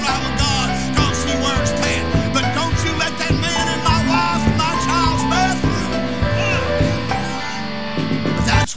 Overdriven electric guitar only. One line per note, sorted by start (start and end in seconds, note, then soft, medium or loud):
0.09 1.54 G3 medium
0.09 1.53 C4 medium
0.09 1.54 E4 medium
0.09 1.55 G4 loud
1.54 2.70 C4 medium
1.54 2.70 E4 medium
1.54 2.71 A4 medium
2.70 3.86 G3 medium
2.70 3.87 B3 medium
2.70 3.87 E4 medium
3.87 4.74 F#3 medium
3.87 4.75 A3 medium
3.87 4.75 D4 loud
4.76 6.20 G3 medium
4.76 6.20 C4 loud
4.76 6.21 E4 loud
6.21 7.36 E3 medium
6.21 7.37 C4 loud
6.21 7.37 E4 loud
7.38 8.52 G3 medium
7.38 8.53 A3 medium
7.38 8.53 D4 loud
8.54 8.64 B3 loud
8.54 8.64 D4 loud
8.54 8.64 G4 loud